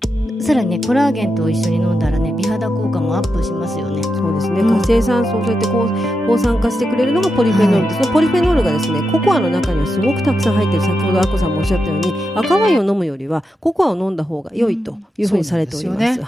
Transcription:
<<
  \new Staff \with { instrumentName = "Electric slide guitar" } { \time 4/4 \key a \minor \tempo 4 = 75 r1 | r1 | r1 | r2. r8 d''16 c''16 | }
  \new Staff \with { instrumentName = "Clean electric guitar" } { \time 4/4 \key a \minor <a b'>8 e'8 a'16 b'16 e'8 b'8 e'8 b'8 c'8 | <g c''>8 g'8 c''8 g'8 c''8 f'16 g'16 c''8 d'8 | <a b'>8 d'16 e'16 b'8 e'8 b'8 e'8 b'8 c'8 | <g c''>8 g'8 c''8 g'8 c''8 g'8 c''8 d'8 | }
  \new Staff \with { instrumentName = "Analog synth pad" } { \time 4/4 \key a \minor <a, a c' b'>1 | <g, g d' c''>1 | <a, a c' b'>1 | <g, g d' c''>1 | }
  \new DrumStaff \with { instrumentName = "Drums" } \drummode { \time 4/4 <hh bd>4 hh4 hh8 bd8 hh4 | <hh bd>4 hh4 <hh bd>4 hh4 | <hh bd>4 hh4 hh8 bd8 hh4 | <hh bd>4 hh4 <hh bd>8 bd8 hh4 | }
>>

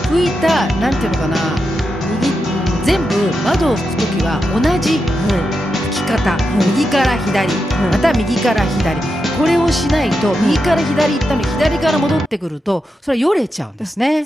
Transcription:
<<
  \new Staff \with { instrumentName = "Clean electric guitar" } { \time 4/4 \key g \major \tempo 4 = 137 <e, e g e' fis'>8 e'8 g8 e'16 fis'16 e8 e'8 fis'8 g8 | e,8 e'8 g8 fis'8 e8 e'8 e'16 fis'16 g8 | e,8 e'8 g8 fis'8 e8 e'8 fis'8 g8 | g8 d'8 b8 fis'8 b8 d'8 fis'8 b8 |
g8 d'8 b8 fis'8 b8 d'8 fis'8 b8 | f8 f'8 c'8 a'8 c'8 f'8 a'8 c'8 | g8 d'8 b8 a'8 b8 d'8 g'16 a'16 b8 | }
  \new Staff \with { instrumentName = "Clean electric guitar" } { \time 4/4 \key g \major <e, b, e g b fis'>8 <e g b fis'>8 <e, b, e g b fis'>8 <e g b fis'>8 <e g b fis'>8 <e g b fis'>8 <e, b, e g b fis'>4 | <e, b, e g b fis'>8 <e g b fis'>8 <e, b, e g b fis'>8 <e g b fis'>8 <e g b fis'>8 <e g b fis'>8 <e, b, e g b fis'>4 | <e, b, e g b fis'>8 <e g b fis'>8 <e, b, e g b fis'>8 <e g b fis'>8 <e g b fis'>8 <e g b fis'>8 <e, b, e g b fis'>4 | <g b d' fis'>8 <b d' fis'>8 <g b d' fis'>8 <b d' fis'>8 <g b d' fis'>8 <b d' fis'>8 <g b d' fis'>4 |
<g b d' fis'>8 <b d' fis'>8 <g b d' fis'>8 <b d' fis'>8 <g b d' fis'>8 <b d' fis'>8 <g b d' fis'>4 | <f c' f' a'>8 <c' f' a'>8 <f c' f' a'>8 <c' f' a'>8 <f c' f' a'>8 <c' f' a'>8 <f c' f' a'>4 | <g b d' a'>8 <b d' a'>8 <g b d' a'>8 <b d' a'>8 <g b d' a'>8 <b d' a'>8 <g b d' a'>4 | }
  \new Staff \with { instrumentName = "Grand piano" } { \clef bass \time 4/4 \key g \major e,,8 e,,8. r16 e,,8 g,,8 fis,,4 fis,,8 | e,,8 e,,8. r16 e,,4 g,,8 a,,8 g,,8 | e,,8 e,,8. r16 e,,8 g,,8 fis,,4 fis,,8 | g,,8 g,,8. r16 g,,4 a,,8 b,,8 a,,8 |
g,,8 g,,8. r16 g,,8 b,,8 a,,4 fis,,8 | f,,8 f,,8. r16 f,,4 a,,8 b,,8 a,,8 | g,,8 g,,8. r16 g,,8 b,,8 a,,4 fis,,8 | }
  \new DrumStaff \with { instrumentName = "Drums" } \drummode { \time 4/4 <hh bd>8 <hh sn>8 <hh sn>8 <hh bd>8 <hh bd>8 <hh bd>8 <hh sn>8 <hho bd>8 | <hh bd>8 hh8 <hh sn>8 hh8 <hh bd>8 <hh bd>8 <hh sn>8 hho8 | <hh bd>8 <hh sn>8 <hh sn>8 <hh bd>8 <hh bd>8 <hh bd>8 <hh sn>8 <hho bd>8 | <hh bd>8 <hh sn>8 <hh sn>8 hh8 <hh bd>8 <hh bd>8 <hh sn>8 hho8 |
<hh bd>8 hh8 <hh sn>8 <hh bd>8 <hh bd>8 <hh bd>8 <hh sn>8 <hho bd>8 | <hh bd>8 hh8 <hh sn>8 hh8 <hh bd>8 <hh bd>8 <hh sn>8 hho8 | <hh bd>8 <hh sn>8 <hh sn>8 <hh bd>8 <hh bd>8 <hh bd>8 sn16 tommh16 toml16 tomfh16 | }
>>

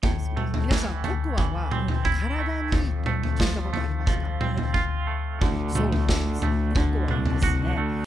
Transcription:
<<
  \new Staff \with { instrumentName = "Clean electric guitar" } { \time 4/4 \key a \minor \tempo 4 = 89 a,8 a8 e8 a8 e8 c'8 e'8 a8 | f,8 a8 f8 a8 f8 c'8 f'8 a8 | d8 a8 d8 a8 d8 d'8 fis'8 a8 | }
  \new Staff \with { instrumentName = "Fingered electric bass" } { \clef bass \time 4/4 \key a \minor r1 | r1 | d,8 d,8 d,8 d,8 d,8 c,8 c,8 d,8 | }
  \new DrumStaff \with { instrumentName = "Drums" } \drummode { \time 4/4 <bd tomfh>8 toml16 tomfh16 <bd sn>8 tomfh8 <bd tomfh>8 toml16 tomfh16 <bd tomfh>4 | <bd tomfh>8 toml16 tomfh16 <bd sn>8 tomfh8 <bd tomfh>8 toml16 tomfh16 <bd tomfh>4 | <bd tomfh>8 toml16 tomfh16 <bd sn>8 tomfh8 <bd tomfh>8 toml16 tomfh16 <bd tomfh>4 | }
>>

